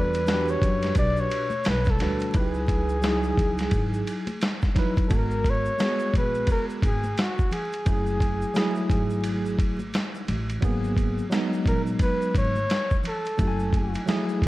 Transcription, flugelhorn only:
Already playing: B4
0.50 C#5
0.98 D5
1.21 C#5
1.69 B4
1.90 A4
2.38 G#4
5.08 A4
5.15 A#4
5.50 C#5
6.18 B4
6.51 A#4
6.85 G#4
7.19 F#4
7.53 G#4
11.68 A#4
12.02 B4
12.37 C#5
13.07 A4

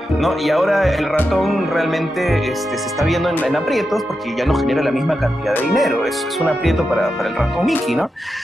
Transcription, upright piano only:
Already playing: G#3 A#3 D4 F4 C5
0.09 D#3 D#4 F#4 A4
0.20 A#4
1.20 D#3 A#3 C#4 D#4 A#4
2.28 G#2 C4 D#4 G#4
3.38 C4 D#4 A#4
4.46 C#3 C#4 F4 G#4
5.56 C#4 F4 A#4
6.66 D#3 F#3 D#4
6.70 A#4
7.74 D#4 F#4 A#4

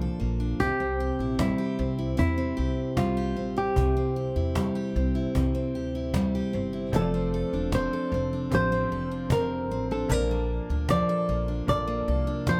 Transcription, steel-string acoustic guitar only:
Already playing: A#2 F3 A#3 D4
0.01 A4
0.20 A#3
0.40 D4
0.60 C3
0.80 C4
1.00 G4
1.20 E4
1.39 G3
1.58 G4
1.79 C4
1.99 E4
2.17 C3
2.38 C4
2.57 G4
2.97 G3
3.17 G4
3.37 C4
3.56 E4
3.78 C3
3.97 C4
4.16 G4
4.36 E4
4.56 G3
4.75 G4
4.96 C4
5.15 E4
5.35 C3
5.55 C4
5.75 G4
5.95 E4
6.15 G3
6.35 G4
6.53 C4
6.73 E4
6.94 F3
7.14 C4
7.34 A4
7.54 D4
7.73 C4
7.93 A4
8.14 C4
8.33 D4
8.52 F3
8.72 C4
8.92 A4
9.11 D4
9.32 C4
9.71 C4
9.91 D4
10.11 A#2
10.31 A#3
10.70 D4
10.90 F3
11.09 A4
11.29 A#3
11.48 D4
11.87 A#3
12.08 A4
12.27 D4
12.48 F3

